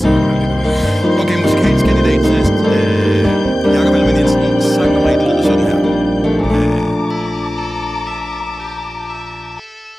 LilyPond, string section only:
\new Staff \with { instrumentName = "String section" } { \time 4/4 \key bes \major \tempo 4 = 150 << { g'''1~ | g'''1~ | g'''1~ | g'''1 |
<a'' bes'' d'''>1~ | <a'' bes'' d'''>1 | } \\ { <c'' c'''>1~ | <c'' c'''>1 | <d'' g''>1~ | <d'' g''>1 |
r1 | r1 | } >> }